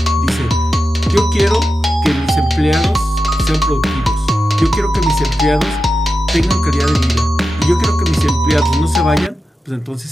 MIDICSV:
0, 0, Header, 1, 4, 480
1, 0, Start_track
1, 0, Key_signature, 5, "minor"
1, 0, Tempo, 444444
1, 1267, Time_signature, 4, 2, 24, 8
1, 10007, End_track
2, 0, Start_track
2, 0, Title_t, "Synth bell"
2, 0, Program_c, 0, 98
2, 68, Note_on_c, 0, 85, 80
2, 519, Note_off_c, 0, 85, 0
2, 548, Note_on_c, 0, 83, 84
2, 760, Note_off_c, 0, 83, 0
2, 787, Note_on_c, 0, 85, 77
2, 1238, Note_off_c, 0, 85, 0
2, 1267, Note_on_c, 0, 83, 108
2, 1605, Note_off_c, 0, 83, 0
2, 1628, Note_on_c, 0, 82, 73
2, 1734, Note_off_c, 0, 82, 0
2, 1986, Note_on_c, 0, 80, 76
2, 2438, Note_off_c, 0, 80, 0
2, 2468, Note_on_c, 0, 79, 79
2, 3144, Note_off_c, 0, 79, 0
2, 3189, Note_on_c, 0, 85, 103
2, 3526, Note_off_c, 0, 85, 0
2, 3544, Note_on_c, 0, 87, 69
2, 3652, Note_off_c, 0, 87, 0
2, 3907, Note_on_c, 0, 85, 78
2, 4358, Note_off_c, 0, 85, 0
2, 4386, Note_on_c, 0, 83, 84
2, 4600, Note_off_c, 0, 83, 0
2, 4628, Note_on_c, 0, 85, 83
2, 5079, Note_off_c, 0, 85, 0
2, 5105, Note_on_c, 0, 83, 110
2, 5444, Note_off_c, 0, 83, 0
2, 5467, Note_on_c, 0, 82, 77
2, 5573, Note_off_c, 0, 82, 0
2, 5826, Note_on_c, 0, 80, 77
2, 6278, Note_off_c, 0, 80, 0
2, 6307, Note_on_c, 0, 82, 92
2, 6520, Note_off_c, 0, 82, 0
2, 6546, Note_on_c, 0, 83, 88
2, 6998, Note_off_c, 0, 83, 0
2, 7026, Note_on_c, 0, 85, 107
2, 7365, Note_off_c, 0, 85, 0
2, 7384, Note_on_c, 0, 87, 73
2, 7492, Note_off_c, 0, 87, 0
2, 7748, Note_on_c, 0, 85, 83
2, 8199, Note_off_c, 0, 85, 0
2, 8228, Note_on_c, 0, 83, 85
2, 8440, Note_off_c, 0, 83, 0
2, 8468, Note_on_c, 0, 85, 78
2, 8918, Note_off_c, 0, 85, 0
2, 8948, Note_on_c, 0, 83, 108
2, 9286, Note_off_c, 0, 83, 0
2, 9308, Note_on_c, 0, 82, 75
2, 9414, Note_off_c, 0, 82, 0
2, 9667, Note_on_c, 0, 80, 76
2, 10007, Note_off_c, 0, 80, 0
2, 10007, End_track
3, 0, Start_track
3, 0, Title_t, "808-style bass"
3, 0, Program_c, 1, 38
3, 0, Note_on_c, 1, 39, 105
3, 518, Note_off_c, 1, 39, 0
3, 547, Note_on_c, 1, 39, 102
3, 777, Note_off_c, 1, 39, 0
3, 787, Note_on_c, 1, 39, 103
3, 1132, Note_off_c, 1, 39, 0
3, 1148, Note_on_c, 1, 39, 99
3, 1262, Note_off_c, 1, 39, 0
3, 1267, Note_on_c, 1, 39, 106
3, 1497, Note_off_c, 1, 39, 0
3, 1507, Note_on_c, 1, 39, 102
3, 2429, Note_off_c, 1, 39, 0
3, 2468, Note_on_c, 1, 39, 99
3, 3043, Note_off_c, 1, 39, 0
3, 3067, Note_on_c, 1, 39, 100
3, 3182, Note_off_c, 1, 39, 0
3, 3187, Note_on_c, 1, 32, 112
3, 3648, Note_off_c, 1, 32, 0
3, 3666, Note_on_c, 1, 32, 103
3, 4147, Note_on_c, 1, 39, 93
3, 4163, Note_off_c, 1, 32, 0
3, 4266, Note_on_c, 1, 32, 98
3, 4283, Note_off_c, 1, 39, 0
3, 4380, Note_off_c, 1, 32, 0
3, 4386, Note_on_c, 1, 32, 100
3, 4617, Note_off_c, 1, 32, 0
3, 4627, Note_on_c, 1, 44, 106
3, 4972, Note_off_c, 1, 44, 0
3, 4986, Note_on_c, 1, 32, 96
3, 5099, Note_off_c, 1, 32, 0
3, 5105, Note_on_c, 1, 32, 114
3, 5336, Note_off_c, 1, 32, 0
3, 5346, Note_on_c, 1, 32, 103
3, 6268, Note_off_c, 1, 32, 0
3, 6306, Note_on_c, 1, 32, 103
3, 6786, Note_on_c, 1, 35, 96
3, 6802, Note_off_c, 1, 32, 0
3, 6900, Note_off_c, 1, 35, 0
3, 6907, Note_on_c, 1, 32, 99
3, 7019, Note_off_c, 1, 32, 0
3, 7026, Note_on_c, 1, 39, 114
3, 7487, Note_off_c, 1, 39, 0
3, 7506, Note_on_c, 1, 39, 108
3, 8197, Note_off_c, 1, 39, 0
3, 8226, Note_on_c, 1, 39, 101
3, 8457, Note_off_c, 1, 39, 0
3, 8466, Note_on_c, 1, 39, 105
3, 8812, Note_off_c, 1, 39, 0
3, 8827, Note_on_c, 1, 39, 100
3, 8942, Note_off_c, 1, 39, 0
3, 8947, Note_on_c, 1, 39, 113
3, 9177, Note_off_c, 1, 39, 0
3, 9187, Note_on_c, 1, 39, 102
3, 10007, Note_off_c, 1, 39, 0
3, 10007, End_track
4, 0, Start_track
4, 0, Title_t, "Drums"
4, 67, Note_on_c, 9, 42, 80
4, 175, Note_off_c, 9, 42, 0
4, 307, Note_on_c, 9, 38, 124
4, 307, Note_on_c, 9, 42, 85
4, 315, Note_on_c, 9, 39, 99
4, 415, Note_off_c, 9, 38, 0
4, 415, Note_off_c, 9, 42, 0
4, 423, Note_off_c, 9, 39, 0
4, 547, Note_on_c, 9, 42, 73
4, 655, Note_off_c, 9, 42, 0
4, 787, Note_on_c, 9, 42, 86
4, 895, Note_off_c, 9, 42, 0
4, 1027, Note_on_c, 9, 42, 70
4, 1107, Note_off_c, 9, 42, 0
4, 1107, Note_on_c, 9, 42, 54
4, 1188, Note_off_c, 9, 42, 0
4, 1188, Note_on_c, 9, 42, 42
4, 1267, Note_off_c, 9, 42, 0
4, 1267, Note_on_c, 9, 42, 77
4, 1375, Note_off_c, 9, 42, 0
4, 1507, Note_on_c, 9, 42, 81
4, 1587, Note_off_c, 9, 42, 0
4, 1587, Note_on_c, 9, 42, 63
4, 1667, Note_off_c, 9, 42, 0
4, 1667, Note_on_c, 9, 42, 47
4, 1747, Note_off_c, 9, 42, 0
4, 1747, Note_on_c, 9, 42, 71
4, 1855, Note_off_c, 9, 42, 0
4, 1987, Note_on_c, 9, 42, 80
4, 2095, Note_off_c, 9, 42, 0
4, 2227, Note_on_c, 9, 38, 120
4, 2227, Note_on_c, 9, 42, 84
4, 2235, Note_on_c, 9, 39, 96
4, 2335, Note_off_c, 9, 38, 0
4, 2335, Note_off_c, 9, 42, 0
4, 2343, Note_off_c, 9, 39, 0
4, 2467, Note_on_c, 9, 42, 74
4, 2575, Note_off_c, 9, 42, 0
4, 2707, Note_on_c, 9, 42, 86
4, 2815, Note_off_c, 9, 42, 0
4, 2947, Note_on_c, 9, 42, 43
4, 2947, Note_on_c, 9, 46, 75
4, 3055, Note_off_c, 9, 42, 0
4, 3055, Note_off_c, 9, 46, 0
4, 3067, Note_on_c, 9, 42, 73
4, 3175, Note_off_c, 9, 42, 0
4, 3188, Note_on_c, 9, 42, 80
4, 3296, Note_off_c, 9, 42, 0
4, 3427, Note_on_c, 9, 42, 47
4, 3507, Note_off_c, 9, 42, 0
4, 3507, Note_on_c, 9, 42, 53
4, 3587, Note_off_c, 9, 42, 0
4, 3587, Note_on_c, 9, 42, 61
4, 3667, Note_off_c, 9, 42, 0
4, 3667, Note_on_c, 9, 42, 67
4, 3747, Note_off_c, 9, 42, 0
4, 3747, Note_on_c, 9, 42, 73
4, 3827, Note_off_c, 9, 42, 0
4, 3827, Note_on_c, 9, 42, 77
4, 3907, Note_off_c, 9, 42, 0
4, 3907, Note_on_c, 9, 42, 79
4, 4015, Note_off_c, 9, 42, 0
4, 4146, Note_on_c, 9, 38, 121
4, 4146, Note_on_c, 9, 42, 85
4, 4154, Note_on_c, 9, 39, 99
4, 4254, Note_off_c, 9, 38, 0
4, 4254, Note_off_c, 9, 42, 0
4, 4262, Note_off_c, 9, 39, 0
4, 4387, Note_on_c, 9, 42, 77
4, 4495, Note_off_c, 9, 42, 0
4, 4626, Note_on_c, 9, 42, 87
4, 4734, Note_off_c, 9, 42, 0
4, 4866, Note_on_c, 9, 42, 71
4, 4946, Note_off_c, 9, 42, 0
4, 4946, Note_on_c, 9, 42, 56
4, 5026, Note_off_c, 9, 42, 0
4, 5026, Note_on_c, 9, 42, 43
4, 5106, Note_off_c, 9, 42, 0
4, 5106, Note_on_c, 9, 42, 75
4, 5214, Note_off_c, 9, 42, 0
4, 5347, Note_on_c, 9, 42, 48
4, 5427, Note_off_c, 9, 42, 0
4, 5427, Note_on_c, 9, 42, 54
4, 5507, Note_off_c, 9, 42, 0
4, 5507, Note_on_c, 9, 42, 63
4, 5587, Note_off_c, 9, 42, 0
4, 5587, Note_on_c, 9, 42, 66
4, 5667, Note_off_c, 9, 42, 0
4, 5667, Note_on_c, 9, 42, 70
4, 5747, Note_off_c, 9, 42, 0
4, 5747, Note_on_c, 9, 42, 80
4, 5827, Note_off_c, 9, 42, 0
4, 5827, Note_on_c, 9, 42, 81
4, 5935, Note_off_c, 9, 42, 0
4, 6067, Note_on_c, 9, 38, 126
4, 6067, Note_on_c, 9, 42, 85
4, 6075, Note_on_c, 9, 39, 94
4, 6175, Note_off_c, 9, 38, 0
4, 6175, Note_off_c, 9, 42, 0
4, 6183, Note_off_c, 9, 39, 0
4, 6306, Note_on_c, 9, 42, 77
4, 6414, Note_off_c, 9, 42, 0
4, 6546, Note_on_c, 9, 42, 88
4, 6654, Note_off_c, 9, 42, 0
4, 6786, Note_on_c, 9, 42, 70
4, 6786, Note_on_c, 9, 46, 78
4, 6866, Note_off_c, 9, 42, 0
4, 6866, Note_on_c, 9, 42, 57
4, 6894, Note_off_c, 9, 46, 0
4, 6946, Note_off_c, 9, 42, 0
4, 6946, Note_on_c, 9, 42, 41
4, 7026, Note_off_c, 9, 42, 0
4, 7026, Note_on_c, 9, 42, 75
4, 7134, Note_off_c, 9, 42, 0
4, 7266, Note_on_c, 9, 42, 47
4, 7346, Note_off_c, 9, 42, 0
4, 7346, Note_on_c, 9, 42, 54
4, 7426, Note_off_c, 9, 42, 0
4, 7426, Note_on_c, 9, 42, 60
4, 7506, Note_off_c, 9, 42, 0
4, 7506, Note_on_c, 9, 42, 68
4, 7586, Note_off_c, 9, 42, 0
4, 7586, Note_on_c, 9, 42, 74
4, 7666, Note_off_c, 9, 42, 0
4, 7666, Note_on_c, 9, 42, 77
4, 7746, Note_off_c, 9, 42, 0
4, 7746, Note_on_c, 9, 42, 81
4, 7854, Note_off_c, 9, 42, 0
4, 7986, Note_on_c, 9, 38, 126
4, 7986, Note_on_c, 9, 42, 86
4, 7994, Note_on_c, 9, 39, 98
4, 8094, Note_off_c, 9, 38, 0
4, 8094, Note_off_c, 9, 42, 0
4, 8102, Note_off_c, 9, 39, 0
4, 8226, Note_on_c, 9, 42, 78
4, 8334, Note_off_c, 9, 42, 0
4, 8466, Note_on_c, 9, 42, 86
4, 8574, Note_off_c, 9, 42, 0
4, 8706, Note_on_c, 9, 42, 72
4, 8786, Note_off_c, 9, 42, 0
4, 8786, Note_on_c, 9, 42, 56
4, 8866, Note_off_c, 9, 42, 0
4, 8866, Note_on_c, 9, 42, 43
4, 8946, Note_off_c, 9, 42, 0
4, 8946, Note_on_c, 9, 42, 77
4, 9054, Note_off_c, 9, 42, 0
4, 9186, Note_on_c, 9, 42, 80
4, 9266, Note_off_c, 9, 42, 0
4, 9266, Note_on_c, 9, 42, 62
4, 9347, Note_off_c, 9, 42, 0
4, 9347, Note_on_c, 9, 42, 47
4, 9427, Note_off_c, 9, 42, 0
4, 9427, Note_on_c, 9, 42, 70
4, 9535, Note_off_c, 9, 42, 0
4, 9667, Note_on_c, 9, 42, 80
4, 9775, Note_off_c, 9, 42, 0
4, 9906, Note_on_c, 9, 38, 120
4, 9907, Note_on_c, 9, 42, 85
4, 9915, Note_on_c, 9, 39, 96
4, 10007, Note_off_c, 9, 38, 0
4, 10007, Note_off_c, 9, 39, 0
4, 10007, Note_off_c, 9, 42, 0
4, 10007, End_track
0, 0, End_of_file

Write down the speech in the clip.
dice, yo quiero que mis empleados sean productivos, yo quiero que mis empleados tengan calidad de vida y yo quiero que mis empleados no se vayan, pues entonces